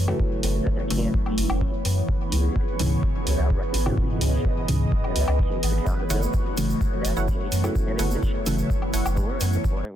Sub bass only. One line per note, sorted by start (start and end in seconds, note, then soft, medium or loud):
0.00 0.13 F#2 loud
0.43 0.60 F#1 loud
0.90 1.07 F#1 medium
1.38 1.46 F#1 medium
1.50 1.66 F#1 medium
1.85 2.02 F#2 loud
2.32 2.49 C#2 loud
2.79 2.96 C#2 medium
3.27 3.35 C#2 medium
3.39 3.55 C#2 medium
3.74 3.91 G#1 loud
4.21 4.38 C#2 loud
4.68 4.85 C#2 medium
5.16 5.24 C#2 medium
5.28 5.44 C#2 medium
5.63 5.80 G#1 loud
6.10 6.27 F#1 loud
6.57 6.74 F#1 medium
7.05 7.13 F#1 medium
7.17 7.33 F#1 medium
7.52 7.69 F#2 loud
7.99 8.16 F#1 loud
8.46 8.63 F#1 medium
8.94 9.02 F#1 medium
9.06 9.22 F#1 medium
9.41 9.58 F#2 loud